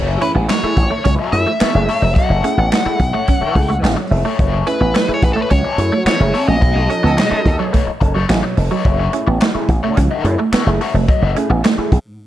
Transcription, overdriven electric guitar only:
0.00 0.20 C#4 medium
0.00 0.20 E4 medium
0.00 0.20 A4 medium
0.00 0.20 C#5 medium
0.36 muted overdriven electric guitar stroke soft
0.49 muted overdriven electric guitar stroke soft
0.64 muted overdriven electric guitar stroke soft
0.91 1.04 C#4 medium
0.91 1.05 E4 medium
0.91 1.05 A4 medium
0.91 1.05 C#5 medium
1.06 muted overdriven electric guitar stroke soft
1.19 1.32 C#4 medium
1.19 1.33 E4 medium
1.19 1.33 A4 medium
1.19 1.34 D#5 medium
1.34 muted overdriven electric guitar stroke soft
1.47 muted overdriven electric guitar stroke soft
1.61 1.77 C#4 medium
1.61 1.75 E4 medium
1.61 1.74 A4 medium
1.61 1.74 C#5 medium
1.75 muted overdriven electric guitar stroke medium
1.89 2.01 C#4 medium
1.89 2.02 E4 medium
1.89 2.02 A4 medium
1.89 2.02 C#5 medium
2.03 muted overdriven electric guitar stroke medium
2.17 2.42 C#4 medium
2.17 2.43 E4 medium
2.17 2.43 A4 loud
2.17 2.43 D#5 medium
2.58 muted overdriven electric guitar stroke soft
2.73 muted overdriven electric guitar stroke soft
2.86 muted overdriven electric guitar stroke soft
3.13 3.26 C#4 medium
3.13 3.26 E4 medium
3.13 3.27 A4 medium
3.13 3.27 C#5 medium
3.27 muted overdriven electric guitar stroke soft
3.41 3.54 C#4 medium
3.41 3.54 E4 medium
3.41 3.54 A4 medium
3.41 3.55 C#5 medium
3.55 muted overdriven electric guitar stroke soft
3.68 muted overdriven electric guitar stroke medium
3.82 muted overdriven electric guitar stroke soft
3.96 muted overdriven electric guitar stroke medium
4.25 4.37 C#4 medium
4.25 4.38 E4 medium
4.25 4.38 A4 medium
4.25 4.38 C#5 medium
4.38 4.64 C#4 medium
4.38 4.65 E4 medium
4.38 4.65 A4 medium
4.38 4.65 C#5 medium
4.80 muted overdriven electric guitar stroke soft
4.94 muted overdriven electric guitar stroke soft
5.08 muted overdriven electric guitar stroke soft
5.37 5.49 C#4 medium
5.37 5.49 E4 medium
5.37 5.50 A4 medium
5.37 5.50 C#5 medium
5.50 muted overdriven electric guitar stroke soft
5.64 5.77 C#4 medium
5.64 5.78 E4 medium
5.64 5.78 A4 medium
5.64 5.79 D#5 medium
5.79 muted overdriven electric guitar stroke soft
5.92 muted overdriven electric guitar stroke soft
6.06 6.22 C#4 medium
6.06 6.20 E4 medium
6.06 6.19 A4 medium
6.06 6.19 C#5 loud
6.20 muted overdriven electric guitar stroke soft
6.34 6.46 C#4 medium
6.34 6.47 E4 medium
6.34 6.47 A4 medium
6.34 6.46 C#5 medium
6.47 muted overdriven electric guitar stroke soft
6.61 6.87 B3 medium
6.61 6.88 D#4 medium
6.61 6.88 A4 medium
6.61 6.88 D#5 medium
7.03 muted overdriven electric guitar stroke soft
7.17 muted overdriven electric guitar stroke soft
7.31 muted overdriven electric guitar stroke medium
7.59 7.71 B3 medium
7.59 7.72 D#4 medium
7.59 7.72 A4 medium
7.59 7.72 C#5 medium
7.72 7.89 B3 medium
7.72 7.89 D#4 medium
7.72 7.89 A4 medium
7.72 7.89 C#5 loud
8.00 muted overdriven electric guitar stroke soft
8.14 8.28 B3 soft
8.14 8.28 D#4 medium
8.14 8.28 A4 medium
8.14 8.27 C#5 medium
8.29 muted overdriven electric guitar stroke soft
8.43 muted overdriven electric guitar stroke medium
8.71 8.84 B3 medium
8.71 8.85 D#4 medium
8.71 8.85 A4 medium
8.71 8.85 C#5 medium
8.85 9.11 A3 medium
8.85 9.11 E4 medium
8.85 9.11 F#4 medium
8.85 9.11 C#5 loud
9.27 muted overdriven electric guitar stroke soft
9.41 muted overdriven electric guitar stroke soft
9.54 muted overdriven electric guitar stroke medium
9.83 9.95 A3 medium
9.83 9.95 E4 medium
9.83 9.96 F#4 medium
9.83 9.96 C#5 medium
9.96 muted overdriven electric guitar stroke soft
10.11 10.23 A3 medium
10.11 10.24 E4 medium
10.11 10.24 F#4 medium
10.11 10.25 D#5 medium
10.25 muted overdriven electric guitar stroke soft
10.38 muted overdriven electric guitar stroke soft
10.53 10.68 A3 medium
10.53 10.66 E4 medium
10.53 10.66 F#4 medium
10.53 10.65 C#5 medium
10.66 muted overdriven electric guitar stroke soft
10.81 10.93 A3 medium
10.81 10.93 E4 medium
10.81 10.93 F#4 medium
10.81 10.94 C#5 medium
10.95 muted overdriven electric guitar stroke soft
11.08 11.34 A3 medium
11.08 11.34 E4 medium
11.08 11.34 F#4 loud
11.08 11.34 D#5 loud
11.50 muted overdriven electric guitar stroke soft
11.64 muted overdriven electric guitar stroke soft
11.78 muted overdriven electric guitar stroke soft

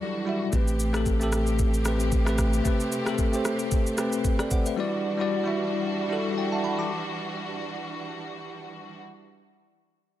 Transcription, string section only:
0.00 0.49 E3 medium
0.00 0.49 G3 medium
0.00 0.49 D4 medium
0.00 0.49 F#4 medium
0.53 4.73 C3 medium
0.53 4.74 A3 medium
0.53 4.73 C4 medium
0.53 4.73 G4 medium
4.78 8.98 E3 medium
4.78 8.98 G3 medium
4.78 8.98 D4 medium
4.78 8.98 F#4 medium

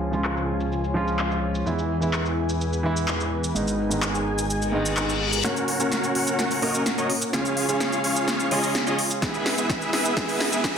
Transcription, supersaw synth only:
5.44 5.77 C#4 medium
5.44 5.77 F#4 medium
5.44 5.77 A#4 medium
5.44 5.77 C#5 medium
5.44 5.77 F#5 medium
5.80 6.12 C#4 medium
5.80 6.12 F#4 medium
5.80 6.12 A#4 medium
5.80 6.12 C#5 medium
5.80 6.12 F#5 loud
6.15 6.60 C#4 medium
6.15 6.60 F#4 medium
6.15 6.60 A#4 medium
6.15 6.60 C#5 medium
6.15 6.60 F#5 medium
6.62 6.83 C#4 loud
6.62 6.83 F#4 medium
6.62 6.83 A#4 medium
6.62 6.83 C#5 medium
6.62 6.83 D#5 loud
6.98 7.11 C#4 medium
6.98 7.11 F#4 medium
6.98 7.11 A#4 medium
6.98 7.11 C#5 medium
6.98 7.11 D#5 loud
7.33 7.66 C#4 medium
7.33 7.66 F4 medium
7.33 7.66 G#4 medium
7.33 7.66 C#5 medium
7.33 7.66 F5 loud
7.69 8.01 C#4 medium
7.69 8.01 F4 medium
7.69 8.01 G#4 medium
7.69 8.01 C#5 medium
7.69 8.01 F5 medium
8.04 8.49 C#4 medium
8.04 8.49 F4 medium
8.04 8.49 G#4 medium
8.04 8.49 C#5 medium
8.04 8.49 F5 medium
8.51 8.72 C#4 loud
8.51 8.72 F4 medium
8.51 8.72 G#4 medium
8.51 8.72 C#5 medium
8.51 8.72 D#5 loud
8.87 9.00 C#4 medium
8.87 9.00 F4 medium
8.87 9.00 G#4 medium
8.87 9.00 C#5 medium
8.87 9.00 D#5 loud
9.22 9.55 B3 medium
9.22 9.55 E4 medium
9.22 9.55 G#4 medium
9.22 9.55 B4 medium
9.22 9.55 E5 medium
9.58 9.90 B3 medium
9.58 9.90 E4 medium
9.58 9.90 G#4 medium
9.58 9.90 B4 medium
9.58 9.90 E5 medium
9.93 10.15 B3 medium
9.93 10.15 E4 medium
9.93 10.15 G#4 medium
9.93 10.15 B4 medium
9.93 10.15 E5 medium
10.17 10.49 B3 medium
10.17 10.49 E4 medium
10.17 10.49 G#4 medium
10.17 10.49 B4 medium
10.17 10.49 E5 medium
10.52 10.77 B3 medium
10.52 10.77 E4 medium
10.52 10.77 G#4 medium
10.52 10.77 B4 medium
10.52 10.77 E5 medium

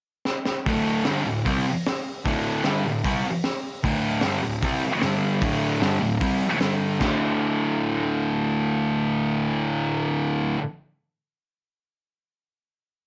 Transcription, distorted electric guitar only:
0.67 1.05 D2 medium
0.67 1.06 A2 loud
0.67 1.05 D3 loud
1.05 1.25 G2 medium
1.05 1.25 D3 medium
1.05 1.26 G3 loud
1.25 1.42 D2 medium
1.25 1.42 A2 medium
1.45 1.65 C3 medium
1.45 1.65 G3 medium
1.45 1.66 C4 medium
2.25 2.64 D2 medium
2.25 2.65 A2 loud
2.25 2.64 D3 loud
2.64 2.84 G2 medium
2.64 2.85 D3 loud
2.64 2.85 G3 loud
2.86 3.01 D2 medium
2.86 3.02 A2 medium
3.05 3.24 C3 medium
3.05 3.24 G3 loud
3.05 3.25 C4 medium
3.83 4.23 D2 medium
3.83 4.23 A2 medium
3.83 4.24 D3 loud
4.23 4.43 G2 loud
4.23 4.43 D3 medium
4.23 4.44 G3 medium
4.43 4.59 D2 medium
4.43 4.59 A2 medium
4.63 4.83 C3 medium
4.63 4.83 G3 medium
4.63 4.83 C4 medium
5.03 5.41 G2 medium
5.03 5.42 D3 medium
5.03 5.43 G3 loud
5.42 5.80 D2 loud
5.42 5.82 A2 loud
5.42 5.81 D3 loud
5.81 6.00 G2 medium
5.81 6.00 D3 medium
5.81 6.01 G3 medium
6.00 6.17 D2 medium
6.00 6.17 A2 medium
6.21 6.40 C3 medium
6.21 6.41 G3 loud
6.21 6.41 C4 medium
6.60 6.99 G2 medium
6.60 7.00 D3 medium
6.60 7.00 G3 loud
7.00 10.56 D2 loud
7.00 10.58 A2 medium
7.00 10.60 D3 loud

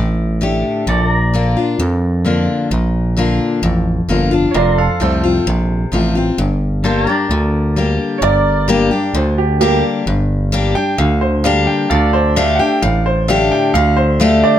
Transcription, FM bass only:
0.00 0.64 A1 medium
0.87 1.56 A#1 medium
1.79 2.48 F2 medium
2.71 3.40 A#1 medium
3.62 4.02 A1 medium
4.08 4.48 G1 medium
4.55 4.89 F1 medium
5.00 5.39 C2 medium
5.47 5.86 A#1 medium
5.92 6.31 A1 medium
6.38 7.07 G1 medium
7.30 7.99 D2 medium
8.22 8.91 G1 loud
9.14 9.83 D2 medium
10.06 10.75 G1 loud
10.98 11.67 D2 medium
11.91 12.60 D2 medium
12.82 13.52 A1 medium
13.74 14.43 D2 medium

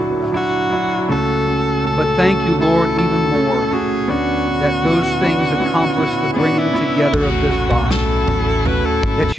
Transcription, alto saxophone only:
0.37 1.07 F#4 medium
1.12 1.82 A4 medium
1.86 2.56 A4 medium
2.61 2.95 A4 medium
2.98 3.75 A4 medium
3.73 4.12 G#4 medium
4.10 6.32 F#4 medium
6.33 6.40 G#4 soft
6.38 6.60 F#4 medium
6.58 7.17 E4 medium
7.15 7.92 F#4 medium
7.91 8.68 A4 medium
8.67 8.87 B4 medium
8.85 9.32 A4 medium

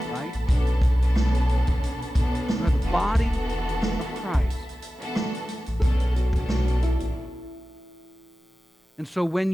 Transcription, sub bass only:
0.34 0.45 A1 loud
0.49 1.63 B1 loud
1.68 1.79 A1 loud
2.82 3.97 E1 loud
4.35 4.45 E1 loud
5.67 5.78 A1 medium
5.82 6.97 B1 loud
7.01 7.12 A1 medium

